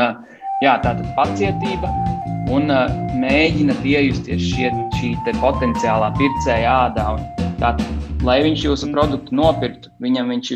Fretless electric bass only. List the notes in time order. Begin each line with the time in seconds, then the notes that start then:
0.83 A#1
1.24 G2
1.44 A1
1.74 D2
1.94 A#1
2.25 A1
2.88 A#1
3.29 D2
3.49 A#1
3.80 A#1
4.00 A#1
4.30 F2
4.51 A#1
4.71 A#2
4.92 A1
5.32 D2
5.54 D#2
5.84 A1
6.04 A1
6.35 D#2
6.97 D2
7.38 F2
7.58 D2
7.89 D2
8.09 D2
8.41 A1
8.61 D2
8.82 D3
9.02 A#1
9.43 A#1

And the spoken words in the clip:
uh, jā, tātad pacietība un uh, mēģināt iejusties šie, šī potenciālā pircēja ādā. Un, tātad, lai viņš jūsu produktu nopirktu, viņam viņš